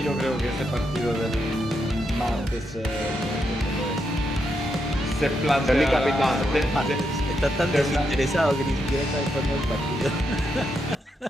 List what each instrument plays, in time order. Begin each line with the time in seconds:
Already playing: lead electric guitar A5
0.00 picked electric bass C2, overdriven electric guitar C3 G3, open hi-hat
0.20 picked electric bass C2, overdriven electric guitar C3 G3, lead electric guitar G5, snare, open hi-hat
0.39 picked electric bass G1, overdriven electric guitar G2 D3 G3, kick, open hi-hat
0.58 picked electric bass G1, overdriven electric guitar G2 D3, lead electric guitar E5, open hi-hat
0.68 lead electric guitar D5
0.77 overdriven electric guitar G2 D3, kick, open hi-hat
0.96 picked electric bass G1, overdriven electric guitar G2 D3, lead electric guitar F5, snare, open hi-hat
1.14 picked electric bass E1, overdriven electric guitar G2 D3, lead electric guitar E5, open hi-hat
1.33 picked electric bass D1, overdriven electric guitar D2 A2 D3, lead electric guitar D5, kick, open hi-hat
1.52 picked electric bass D1, overdriven electric guitar D2 A2, lead electric guitar D5, open hi-hat
1.71 picked electric bass D1, overdriven electric guitar D2 A2, snare, open hi-hat
1.90 picked electric bass D1, overdriven electric guitar D2 A2, lead electric guitar E5, kick, open hi-hat
2.09 picked electric bass C2, overdriven electric guitar C3 G3 C4, kick, open hi-hat
2.28 overdriven electric guitar C3 G3, kick, open hi-hat
2.47 kick, crash
2.85 picked electric bass D1, distorted electric guitar D2 A2 D3 A3, overdriven electric guitar D2 A2, lead electric guitar F5, kick, crash
2.89 overdriven electric guitar D3, distorted electric guitar F4
3.22 picked electric bass D1, snare, open hi-hat
3.42 distorted electric guitar D2 A2 D3 A3 F4, lead electric guitar G5, kick
3.60 overdriven electric guitar D2 A2 D3, picked electric bass D2, lead electric guitar A5, kick, open hi-hat
3.81 lead electric guitar A#5
3.98 picked electric bass A1, lead electric guitar A5, snare, open hi-hat
4.16 picked electric bass D1, distorted electric guitar D2 A2 D3, lead electric guitar A5, kick
4.35 picked electric bass D1, overdriven electric guitar D2 A2, distorted electric guitar D2 A2 D3 A3 F4, lead electric guitar F5, kick, open hi-hat
4.39 overdriven electric guitar D3
4.55 picked electric bass D1
4.74 picked electric bass D1, snare, open hi-hat
4.92 picked electric bass D1, distorted electric guitar D2 A2 D3 A3 F4, lead electric guitar D5, kick
5.10 picked electric bass D1, overdriven electric guitar D2 A2 D3, kick, open hi-hat
5.31 picked electric bass D1
5.49 picked electric bass D1, snare, open hi-hat
5.67 picked electric bass D1, distorted electric guitar D2 A2 D3, kick
5.84 picked electric bass G1, overdriven electric guitar G2 D3 G3, distorted electric guitar G2 D3 G3, lead electric guitar F5, kick, open hi-hat
5.89 distorted electric guitar A#3 D4 G4
6.24 picked electric bass G1, snare, open hi-hat
6.43 distorted electric guitar G2 D3 G3 A#3 D4 G4, lead electric guitar G5, kick
6.61 overdriven electric guitar G2 D3 G3, picked electric bass G2, lead electric guitar A5, kick, open hi-hat
6.81 lead electric guitar A#5
6.99 picked electric bass D1, snare, open hi-hat
7.19 picked electric bass G1, distorted electric guitar G2 D3 G3, kick
7.35 picked electric bass G1, overdriven electric guitar G2 D3, distorted electric guitar G2 D3 G3, lead electric guitar A5, kick, open hi-hat
7.40 overdriven electric guitar G3, distorted electric guitar A#3 D4 G4
7.58 picked electric bass G1
7.73 lead electric guitar G5, snare, open hi-hat
7.77 picked electric bass G1
7.93 picked electric bass G1, distorted electric guitar D3 G3 A#3 D4 G4, kick
7.98 distorted electric guitar G2
8.12 picked electric bass G1, overdriven electric guitar G2 D3, lead electric guitar G5, kick, open hi-hat
8.16 overdriven electric guitar G3
8.30 picked electric bass G1, lead electric guitar A#5
8.51 picked electric bass G1, snare, open hi-hat
8.69 picked electric bass C2, distorted electric guitar G2 D3 G3, kick
8.86 picked electric bass D1, distorted electric guitar D2 A2, overdriven electric guitar D2 A2, lead electric guitar A5, kick, crash
8.90 distorted electric guitar D3 A3 F4, overdriven electric guitar D3
9.26 picked electric bass D1, snare, open hi-hat
9.42 distorted electric guitar D3 A3 F4, lead electric guitar A5, kick
9.46 distorted electric guitar D2 A2
9.60 overdriven electric guitar D2, picked electric bass D2, lead electric guitar C6, kick, open hi-hat
9.64 overdriven electric guitar A2 D3
9.79 lead electric guitar A#5
9.97 picked electric bass A1, lead electric guitar A5
10.01 snare, open hi-hat
10.19 picked electric bass D1, distorted electric guitar D2 A2 D3, kick
10.36 picked electric bass D1, overdriven electric guitar D2 A2 D3, distorted electric guitar D2 A2 D3 A3, lead electric guitar A5, kick, open hi-hat
10.41 distorted electric guitar F4
10.56 picked electric bass D1
10.76 picked electric bass D1, snare, open hi-hat
10.91 lead electric guitar G5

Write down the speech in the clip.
yo creo que ese partido del martes eh, o el miércoles, cuando es, se plantea. Está tan desinteresado que ni siquiera sabe cuándo es el partido.